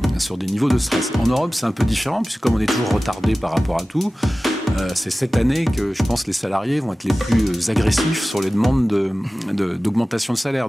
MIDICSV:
0, 0, Header, 1, 2, 480
1, 0, Start_track
1, 0, Tempo, 441176
1, 44, Time_signature, 4, 2, 24, 8
1, 9581, End_track
2, 0, Start_track
2, 0, Title_t, "Drums"
2, 44, Note_on_c, 9, 36, 118
2, 44, Note_on_c, 9, 42, 83
2, 152, Note_off_c, 9, 42, 0
2, 153, Note_off_c, 9, 36, 0
2, 284, Note_on_c, 9, 42, 89
2, 393, Note_off_c, 9, 42, 0
2, 524, Note_on_c, 9, 42, 78
2, 633, Note_off_c, 9, 42, 0
2, 764, Note_on_c, 9, 42, 95
2, 765, Note_on_c, 9, 36, 94
2, 873, Note_off_c, 9, 42, 0
2, 874, Note_off_c, 9, 36, 0
2, 1004, Note_on_c, 9, 38, 126
2, 1004, Note_on_c, 9, 42, 70
2, 1010, Note_on_c, 9, 39, 96
2, 1113, Note_off_c, 9, 38, 0
2, 1113, Note_off_c, 9, 42, 0
2, 1118, Note_off_c, 9, 39, 0
2, 1244, Note_on_c, 9, 36, 88
2, 1244, Note_on_c, 9, 42, 51
2, 1352, Note_off_c, 9, 36, 0
2, 1353, Note_off_c, 9, 42, 0
2, 1364, Note_on_c, 9, 42, 85
2, 1473, Note_off_c, 9, 42, 0
2, 1484, Note_on_c, 9, 42, 89
2, 1593, Note_off_c, 9, 42, 0
2, 1724, Note_on_c, 9, 42, 86
2, 1833, Note_off_c, 9, 42, 0
2, 1964, Note_on_c, 9, 36, 111
2, 1964, Note_on_c, 9, 42, 80
2, 2073, Note_off_c, 9, 36, 0
2, 2073, Note_off_c, 9, 42, 0
2, 2204, Note_on_c, 9, 42, 90
2, 2313, Note_off_c, 9, 42, 0
2, 2443, Note_on_c, 9, 42, 81
2, 2552, Note_off_c, 9, 42, 0
2, 2684, Note_on_c, 9, 36, 98
2, 2684, Note_on_c, 9, 42, 95
2, 2793, Note_off_c, 9, 36, 0
2, 2793, Note_off_c, 9, 42, 0
2, 2923, Note_on_c, 9, 38, 120
2, 2923, Note_on_c, 9, 42, 71
2, 2929, Note_on_c, 9, 39, 96
2, 3032, Note_off_c, 9, 38, 0
2, 3032, Note_off_c, 9, 42, 0
2, 3037, Note_off_c, 9, 39, 0
2, 3163, Note_on_c, 9, 36, 89
2, 3163, Note_on_c, 9, 42, 51
2, 3272, Note_off_c, 9, 36, 0
2, 3272, Note_off_c, 9, 42, 0
2, 3283, Note_on_c, 9, 42, 85
2, 3392, Note_off_c, 9, 42, 0
2, 3403, Note_on_c, 9, 42, 89
2, 3512, Note_off_c, 9, 42, 0
2, 3523, Note_on_c, 9, 36, 90
2, 3632, Note_off_c, 9, 36, 0
2, 3644, Note_on_c, 9, 42, 86
2, 3753, Note_off_c, 9, 42, 0
2, 3883, Note_on_c, 9, 42, 82
2, 3884, Note_on_c, 9, 36, 114
2, 3992, Note_off_c, 9, 36, 0
2, 3992, Note_off_c, 9, 42, 0
2, 4123, Note_on_c, 9, 42, 90
2, 4232, Note_off_c, 9, 42, 0
2, 4364, Note_on_c, 9, 42, 81
2, 4473, Note_off_c, 9, 42, 0
2, 4603, Note_on_c, 9, 42, 93
2, 4604, Note_on_c, 9, 36, 97
2, 4712, Note_off_c, 9, 42, 0
2, 4713, Note_off_c, 9, 36, 0
2, 4843, Note_on_c, 9, 38, 120
2, 4843, Note_on_c, 9, 42, 69
2, 4849, Note_on_c, 9, 39, 101
2, 4952, Note_off_c, 9, 38, 0
2, 4952, Note_off_c, 9, 42, 0
2, 4957, Note_off_c, 9, 39, 0
2, 5083, Note_on_c, 9, 36, 91
2, 5084, Note_on_c, 9, 42, 51
2, 5192, Note_off_c, 9, 36, 0
2, 5193, Note_off_c, 9, 42, 0
2, 5204, Note_on_c, 9, 42, 85
2, 5313, Note_off_c, 9, 42, 0
2, 5324, Note_on_c, 9, 42, 88
2, 5433, Note_off_c, 9, 42, 0
2, 5564, Note_on_c, 9, 42, 87
2, 5673, Note_off_c, 9, 42, 0
2, 5804, Note_on_c, 9, 36, 114
2, 5804, Note_on_c, 9, 42, 82
2, 5912, Note_off_c, 9, 42, 0
2, 5913, Note_off_c, 9, 36, 0
2, 6044, Note_on_c, 9, 42, 87
2, 6152, Note_off_c, 9, 42, 0
2, 6165, Note_on_c, 9, 36, 80
2, 6274, Note_off_c, 9, 36, 0
2, 6283, Note_on_c, 9, 42, 79
2, 6392, Note_off_c, 9, 42, 0
2, 6524, Note_on_c, 9, 36, 93
2, 6524, Note_on_c, 9, 42, 83
2, 6584, Note_off_c, 9, 42, 0
2, 6584, Note_on_c, 9, 42, 78
2, 6633, Note_off_c, 9, 36, 0
2, 6643, Note_off_c, 9, 42, 0
2, 6643, Note_on_c, 9, 42, 76
2, 6703, Note_off_c, 9, 42, 0
2, 6703, Note_on_c, 9, 42, 77
2, 6812, Note_off_c, 9, 42, 0
2, 7724, Note_on_c, 9, 36, 116
2, 7724, Note_on_c, 9, 42, 85
2, 7724, Note_on_c, 9, 49, 103
2, 7833, Note_off_c, 9, 36, 0
2, 7833, Note_off_c, 9, 42, 0
2, 7833, Note_off_c, 9, 49, 0
2, 7842, Note_on_c, 9, 37, 99
2, 7951, Note_off_c, 9, 37, 0
2, 7964, Note_on_c, 9, 36, 96
2, 7964, Note_on_c, 9, 42, 72
2, 8044, Note_off_c, 9, 42, 0
2, 8044, Note_on_c, 9, 42, 71
2, 8073, Note_off_c, 9, 36, 0
2, 8124, Note_off_c, 9, 42, 0
2, 8124, Note_on_c, 9, 42, 71
2, 8204, Note_off_c, 9, 42, 0
2, 8204, Note_on_c, 9, 42, 84
2, 8312, Note_off_c, 9, 42, 0
2, 8444, Note_on_c, 9, 36, 95
2, 8553, Note_off_c, 9, 36, 0
2, 8564, Note_on_c, 9, 36, 96
2, 8673, Note_off_c, 9, 36, 0
2, 8684, Note_on_c, 9, 37, 76
2, 8684, Note_on_c, 9, 38, 124
2, 8684, Note_on_c, 9, 42, 71
2, 8690, Note_on_c, 9, 39, 98
2, 8793, Note_off_c, 9, 37, 0
2, 8793, Note_off_c, 9, 38, 0
2, 8793, Note_off_c, 9, 42, 0
2, 8798, Note_off_c, 9, 39, 0
2, 8925, Note_on_c, 9, 42, 52
2, 8984, Note_off_c, 9, 42, 0
2, 8984, Note_on_c, 9, 42, 63
2, 9044, Note_off_c, 9, 42, 0
2, 9044, Note_on_c, 9, 42, 75
2, 9104, Note_off_c, 9, 42, 0
2, 9104, Note_on_c, 9, 42, 88
2, 9164, Note_off_c, 9, 42, 0
2, 9164, Note_on_c, 9, 42, 93
2, 9273, Note_off_c, 9, 42, 0
2, 9404, Note_on_c, 9, 36, 116
2, 9404, Note_on_c, 9, 42, 79
2, 9513, Note_off_c, 9, 36, 0
2, 9513, Note_off_c, 9, 42, 0
2, 9581, End_track
0, 0, End_of_file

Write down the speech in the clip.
sur des niveaux de stress. En Europe, c'est un peu différent, puisque comme on est toujours retardé par rapport à tout, euh, c'est cette année que je pense les salariés vont être les plus agressifs sur les demandes d'augmentation de, de, salaire.